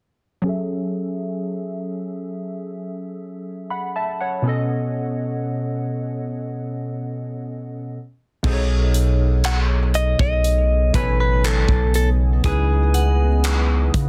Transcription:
0.42 F#3 C#4 G#4
0.47 A4 E5
3.70 F#5 B5
3.96 E5 A5
4.21 C#5 F#5
4.42 B2 B3 C#4
4.47 A4 D#5
8.43 B1 B2 C#3 F#3 A3 B3 D#4 G#4 A4 C5 D#5, kick, crash
8.53 C#5
8.94 closed hi-hat
9.44 F#5, clap, closed hi-hat
9.94 D#5, closed hi-hat
10.19 B1 D#5, kick
10.44 closed hi-hat
10.93 A1 B2 B3 D#4 A4 B4 C#5 G#5, kick, closed hi-hat
11.20 B4
11.44 A4, clap, closed hi-hat
11.68 B1, kick
11.94 A4, closed hi-hat
12.44 C#2 C#3 E3 C#4 D#4 E4 G#4 B4, kick, closed hi-hat
12.94 F#5, closed hi-hat
13.44 clap, closed hi-hat
13.94 C#3, kick, closed hi-hat

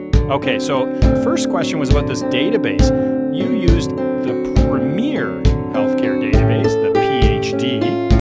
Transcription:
Already playing: D2 D3 F#3 D4 F#4
0.13 D3, kick
0.43 C4
0.74 C4
1.02 D2 C4, kick
1.62 F#3
1.91 D3, kick
2.21 C4
2.79 D2 C4, kick
3.40 F#3
3.68 D3, kick
3.97 C4
4.28 F#4
4.56 D2 C4, kick
5.16 F#3
5.45 D3, kick
5.74 C4
6.03 F#4
6.33 A2 A3 C#4 G4, kick
6.64 A4
6.95 G4
7.22 A3, kick
7.53 C#4
7.81 F4
8.11 A2 C#4, kick

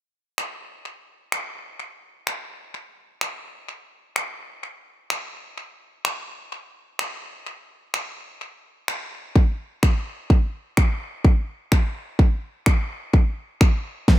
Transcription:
0.38 finger snap
1.32 finger snap
2.27 finger snap
3.21 finger snap
4.16 finger snap
5.10 finger snap
6.05 finger snap
6.99 finger snap
7.94 finger snap
8.88 finger snap
9.36 kick
9.83 finger snap, kick
10.30 kick
10.77 finger snap, kick
11.25 kick
11.72 finger snap, kick
12.19 kick
12.66 finger snap, kick
13.14 kick
13.61 finger snap, kick
14.08 kick, snare

